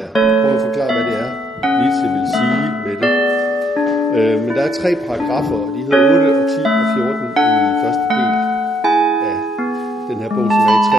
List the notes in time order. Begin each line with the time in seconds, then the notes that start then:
0.15 A3 A4 C#5
0.89 B3 E5
1.63 C#4 F#5
2.33 A3 E5
3.02 B3 G#4 D5
3.76 D4
4.50 E4
5.20 D4
5.91 C#4 A4 C#5
6.65 A3 E5
7.36 D4 A4 F#5
8.10 A3 F#5
8.84 E4 G#4 G#5
9.59 B3
10.31 G#3
10.50 A5
10.68 B5
10.92 A5